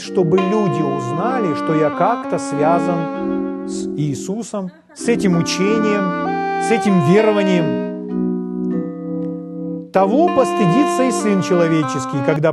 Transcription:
0.05 G3 D4 F4 A#4
0.38 F4
0.67 G3 D4 F4 A#4
1.31 D4
1.93 C4
2.24 C#4
2.52 G3 C#4 E4 A4
3.14 G3 C#4 E4 F#4
4.98 C4 D4 E4 G4
5.05 F3
5.33 D4
5.60 C4 D4 E4 A4
5.67 F3
6.26 G4
6.88 F4
7.18 D#4
7.46 F#3 B3 D#4 G4
7.56 G#4
8.09 F#3 B3 D#4 F#4
8.71 F3 C#4 D#4 B4
9.94 G3 D4 D#4 A#4
10.28 F4
10.56 G3 D4 G4 A#4
11.20 D4
11.82 C4
12.13 C#4

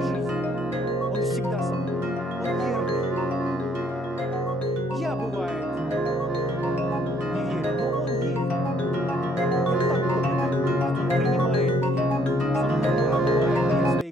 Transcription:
Already playing: C#2 C3 F3 A#3 F4
0.01 C4
0.15 G#4
0.24 F4
0.29 A#3 D#4
0.44 D#5
0.53 F4
0.58 D#4
0.72 C3 G#4 C5
0.83 F4
0.87 A#4
1.01 C#6
1.13 F4 G#4 A#4
1.30 F3 F4
1.44 C5 A#5
1.57 F#2 C#4 F4 F5
1.73 C4
1.87 F4 G#4
2.02 A#3 F4
2.16 F4 F5
2.31 F4
2.44 C3 F4 G#4 C5 F5
2.59 A#4 F#5
2.74 F4 C#6
2.88 G#4 A#4
3.03 F#3 F#4
3.08 F4
3.16 C#4 C5 A#5
3.31 C#4 F5
3.39 F4
3.46 C4
3.60 G#4
3.69 F4
3.75 A#3 F4
3.89 F5
4.00 F4
4.04 F4
4.18 C3 G#4 C5 F5
4.29 F4 A#4 F#5
4.46 C#6
4.60 F4 G#4 A#4
4.76 F#3 F#4
4.90 C#4 C5 A#5
5.04 C#2 C#4 F4 D#5
5.18 C4 G#5
5.33 F4 G#4
5.48 A#3 D#4
5.62 C#4 F4 D#5
5.77 D#3 D#4
5.91 C3 G#4 C5 D#5
5.95 F4
6.05 A#4 F5
6.20 C#6
6.26 F4
6.35 G#4 A#4
6.49 F3 F4
6.56 F4
6.63 C#4 C5 A#5
6.78 C#4 D#5
6.86 F4
6.92 C4 G#5
7.06 F4 G#4
7.16 F4
7.21 A#3 D#4
7.35 C#4 D#5
7.46 D#3 D#4 F4
7.63 C3 G#4 C5 D#5
7.76 F4 A#4 F5
7.93 C#6
8.06 F4 G#4 A#4
8.21 F3 F4
8.36 C#4 C5 A#5
8.50 F#2 C#3 C#4 F4 F5
8.65 C4 G#5
8.79 F4 F#4 G#4
8.93 A#3 F4
9.08 C#4 F4 F5 G#5
9.22 F3 F4
9.37 C3 G#4 C5 F5
9.41 F4
9.51 A#4 F#5
9.66 F#4 C#6
9.71 F4
9.80 G#4 A#4
9.95 F#3 F#4
10.01 F4
10.09 C#4 C5 A#5
10.23 C#3 C#4 F5
10.32 F4
10.38 C4 G#5
10.52 F#4 G#4
10.61 F4
10.67 A#3 F4
10.81 C#4 F5 G#5
10.91 F4
10.96 F3 F4
11.10 C3 G#4 C5 F5
11.21 F4 F#5
11.25 A#4
11.39 F#4 C#6
11.52 F4 G#4 A#4
11.68 F#3 F#4
11.82 C#4 C5 A#5
11.97 C#2 C#3 C#4 F4 D#5
12.10 C4 G#5
12.26 F4 G#4
12.40 A#3 D#4
12.54 C#4 F4 D#5 G#5
12.69 D#3 D#4
12.83 C3 F4 G#4 C5 D#5
12.97 A#4 F5
13.12 F4 C#6
13.17 F4
13.27 G#4 A#4
13.41 F3 F4
13.47 F4
13.55 C#4 C5 A#5
13.70 C#3 C#4 D#5
13.78 F4
13.85 C4 G#5

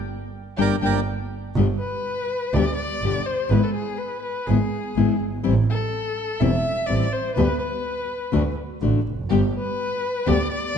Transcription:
0.57 G1 G3 A#3 D4 G4 A#4 D5 G5
0.81 G1 G3 A#3 D4 G4 A#4 D5 G5
0.85 G5
1.56 G1 B2 D3 G3 B3 G4
1.79 B4
2.54 D2 B2 D3 G3 B3 G4 D5
2.75 D5
3.01 G1 B2 D3 G3 B3 G4
3.26 C5
3.50 G#1 G#3 B3 E4 B4
3.64 A4
3.74 G#4
3.98 B4
4.22 B4
4.47 G#1 G#3 B3 E4 G#4
4.96 G#1 G#3 B3 E4
5.21 G1
5.43 A1 E3 G3 C4 E4
5.70 A4
6.40 E1 E3 G3 C4 E4 E5
6.87 A1 E3 G3 C4 E4 D5
7.12 C5
7.35 D2 D3 G3 B3 G4 B4
7.59 B4
8.32 D2 D3 A3 D4 F#4
8.81 A1 D3 A3 D4 F#4
9.07 F1
9.30 G1 D3 G3 A3 B3 G4
9.58 B4
10.26 D2 D3 G3 A3 B3 G4 D5
10.52 D5
10.75 A3 B3

